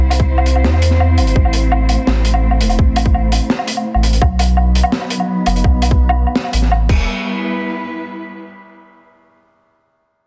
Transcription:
Already playing: sub bass C2, cello section G3 C4 E4 C5
0.10 closed hi-hat, low woodblock
0.20 kick
0.38 low woodblock
0.46 closed hi-hat
0.56 low woodblock
0.64 sub bass E2, snare
0.74 low woodblock
0.82 closed hi-hat
0.91 snare
1.00 sub bass E2, low woodblock
1.18 sub bass G1, closed hi-hat, low woodblock
1.27 closed hi-hat
1.36 sub bass A1, cello section A3, kick
1.45 low woodblock
1.53 closed hi-hat
1.72 low woodblock
1.89 closed hi-hat, low woodblock
2.07 sub bass A1, snare, low woodblock
2.25 closed hi-hat
2.34 low woodblock
2.51 low woodblock
2.61 sub bass E1, closed hi-hat
2.69 closed hi-hat, low woodblock
2.79 sub bass A1, kick
2.96 closed hi-hat, low woodblock
3.06 kick
3.14 low woodblock
3.32 closed hi-hat, low woodblock
3.50 snare
3.59 low woodblock
3.67 closed hi-hat
3.77 low woodblock
3.94 sub bass A1, low woodblock
4.03 closed hi-hat
4.13 closed hi-hat
4.21 sub bass B1, cello section F#3, kick, low woodblock
4.35 cello section B3, closed hi-hat, low woodblock
4.47 cello section D#4 B4
4.57 low woodblock
4.75 closed hi-hat
4.83 low woodblock
4.92 snare
5.01 low woodblock
5.10 closed hi-hat
5.20 low woodblock
5.46 sub bass F#1, closed hi-hat, low woodblock
5.56 closed hi-hat
5.64 sub bass B1, kick, low woodblock
5.82 closed hi-hat, low woodblock
5.91 kick
6.09 low woodblock
6.27 low woodblock
6.36 snare
6.44 low woodblock
6.46 low woodblock
6.49 low woodblock
6.51 sub bass A1, closed hi-hat, low woodblock
6.58 low woodblock
6.60 snare, low woodblock
6.72 low woodblock
6.89 sub bass E1, cello section G3, kick, crash
6.94 cello section B3
7.17 cello section E4
7.23 cello section B4

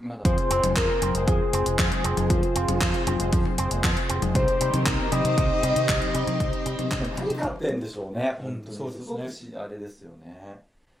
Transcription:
0.25 fingered electric bass F2, clean electric guitar F3, analog polysynth C4 F4 G#4 C5, soft synth lead C5, kick, closed hi-hat
0.38 closed hi-hat
0.50 fingered electric bass F1, clean electric guitar C4, closed hi-hat
0.63 fingered electric bass F1, clean electric guitar G#3, closed hi-hat, high tom
0.76 fingered electric bass F2, clean electric guitar F3, soft synth lead A#4, kick, clap, closed hi-hat
1.02 fingered electric bass F1, clean electric guitar C4, closed hi-hat, high tom
1.15 fingered electric bass F1, clean electric guitar G#3, analog polysynth C4 F4 G#4 C5, closed hi-hat
1.28 fingered electric bass F2, clean electric guitar F3, soft synth lead G#4, kick, closed hi-hat
1.53 fingered electric bass F1, clean electric guitar C4, closed hi-hat
1.66 fingered electric bass F1, clean electric guitar G#3, closed hi-hat
1.79 fingered electric bass F2, clean electric guitar F3, soft synth lead G#4, kick, clap, closed hi-hat
1.92 closed hi-hat, high tom
2.04 fingered electric bass F1, clean electric guitar C4, closed hi-hat
2.17 fingered electric bass F1, clean electric guitar G#3, closed hi-hat, high tom
2.30 fingered electric bass F2, clean electric guitar F3, analog polysynth C4 F4 G#4 C5, soft synth lead F4, kick, closed hi-hat
2.43 closed hi-hat
2.56 fingered electric bass F1, clean electric guitar C4, closed hi-hat
2.68 fingered electric bass F1, clean electric guitar G#3, closed hi-hat, high tom
2.81 fingered electric bass F2, clean electric guitar F3, kick, clap, closed hi-hat
2.94 closed hi-hat
3.07 fingered electric bass F1, clean electric guitar C4, closed hi-hat, high tom
3.20 fingered electric bass F1, clean electric guitar G#3, analog polysynth C4 F4 G#4 C5, closed hi-hat
3.33 fingered electric bass F2, clean electric guitar F3, kick, closed hi-hat
3.45 high tom
3.58 fingered electric bass F1, analog polysynth C4 F4 G#4 C5, clean electric guitar C4, closed hi-hat
3.71 fingered electric bass F1, clean electric guitar G#3, closed hi-hat
3.84 fingered electric bass F2, clean electric guitar F3, kick, clap, closed hi-hat
3.97 closed hi-hat
4.10 fingered electric bass F1, clean electric guitar C4, closed hi-hat
4.22 fingered electric bass F1, clean electric guitar G#3, closed hi-hat, high tom
4.35 fingered electric bass C2, clean electric guitar C3, analog polysynth C4 D#4 G4 C5, string machine C4 D#4 G4, soft synth lead C5, kick, closed hi-hat
4.48 closed hi-hat
4.61 fingered electric bass C3, clean electric guitar G3, closed hi-hat
4.74 fingered electric bass C3, clean electric guitar D#3, closed hi-hat, high tom
4.86 fingered electric bass C2, clean electric guitar C3, soft synth lead A#4, kick, clap, closed hi-hat
5.12 fingered electric bass C3, clean electric guitar G3, soft synth lead D#5, closed hi-hat, high tom
5.25 fingered electric bass C3, clean electric guitar D#3, analog polysynth C4 D#4 G4 C5, closed hi-hat
5.38 fingered electric bass C2, clean electric guitar C3, kick, closed hi-hat
5.63 fingered electric bass C3, clean electric guitar G3, closed hi-hat
5.76 fingered electric bass C3, clean electric guitar D#3, closed hi-hat
5.89 fingered electric bass C2, clean electric guitar C3, kick, clap, closed hi-hat
6.02 closed hi-hat, high tom
6.14 fingered electric bass C3, clean electric guitar G3, closed hi-hat
6.27 fingered electric bass C3, clean electric guitar D#3, closed hi-hat, high tom
6.40 fingered electric bass C2, clean electric guitar C3, analog polysynth C4 D#4 G4 C5, kick, closed hi-hat
6.53 closed hi-hat
6.66 fingered electric bass C3, clean electric guitar G3, closed hi-hat
6.79 fingered electric bass C3, clean electric guitar D#3, closed hi-hat, high tom
6.91 fingered electric bass C2, clean electric guitar C3, kick, clap, closed hi-hat
7.05 closed hi-hat
7.17 fingered electric bass C3, clean electric guitar G3, closed hi-hat, high tom
7.30 fingered electric bass C3, clean electric guitar D#3, analog polysynth C4 D#4 G4 C5, closed hi-hat
7.43 fingered electric bass C2, clean electric guitar C3, kick, closed hi-hat
7.56 high tom
7.68 fingered electric bass C3, clean electric guitar D#3, closed hi-hat
7.81 fingered electric bass C3, clean electric guitar C4, closed hi-hat
7.94 fingered electric bass C2, clean electric guitar A#2, kick, clap, closed hi-hat
8.07 closed hi-hat
8.19 fingered electric bass C3, clean electric guitar C3, analog polysynth C4 D#4 G4 C5, closed hi-hat
8.32 fingered electric bass C3, clean electric guitar D#3, closed hi-hat, high tom

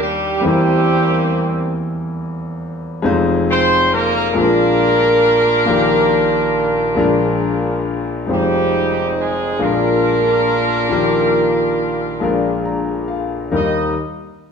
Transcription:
Already playing: grand piano D#2 D#3 G3 A#3 D4 G4 A#4
0.01 horn section G3 G4
0.40 grand piano E2 E3 G3 A#3 C4
0.45 horn section G3 A#3 C4 G4, grand piano E4 A#4
3.02 grand piano F1 F2 G#3 C4 D#4 F4 C5
3.51 horn section C4 C5
3.93 horn section A#3 A#4
4.34 grand piano A#1 A#2 G#3 A#3 C4 F4 A#4, horn section A#3 D4 F4 A#4
4.42 grand piano D4
5.66 grand piano A#1 A#2 D#3 A#3 G4
6.95 grand piano A#1 A#2 G#3 A#3 D4 F4 A#4
8.26 grand piano F1 F2 G#3 C4 D#4 F4 C5
8.31 horn section G3 C4 D#4 G4
9.19 horn section G#3 G#4
9.58 grand piano A#1 A#2 G#3 A#3 D4 F4 A#4, horn section D4 F4
9.63 horn section A#3 A#4
10.88 grand piano A#1 A#2 D#3 A#3 G4
12.20 grand piano A#1 A#2 G#3 A#3 D4 F4 A#4
12.65 grand piano A#5
13.08 grand piano F5
13.51 grand piano D#2 G3 A#3 D#4 A#4, horn section D#4 D#5

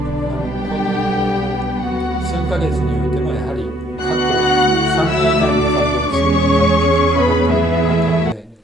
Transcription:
Already playing: double bass section B1, cello section D3, viola section B3 D4, violin section D4 D5
0.40 cello section G3, violin section G4 G5
1.83 double bass section D2, cello section F#3, violin section F#4 F#5, viola section F#4
3.98 double bass section D2, viola section B3 D4, cello section F#4, violin section F#5 F#6
4.72 viola section A3 E4
5.07 cello section E4, viola section F#4, violin section E5 E6
5.43 cello section D4, violin section D5 D6
6.12 double bass section E2, viola section G#3 G#4, cello section C#4, violin section C#5 C#6
6.47 viola section G#3
6.82 viola section C#4
7.17 cello section B3, violin section B4 B5
7.50 cello section E3, viola section B3 G#4, violin section E4 E5
7.89 viola section A3
8.26 double bass section F#2, cello section F#3, viola section F#4, violin section F#4 F#5

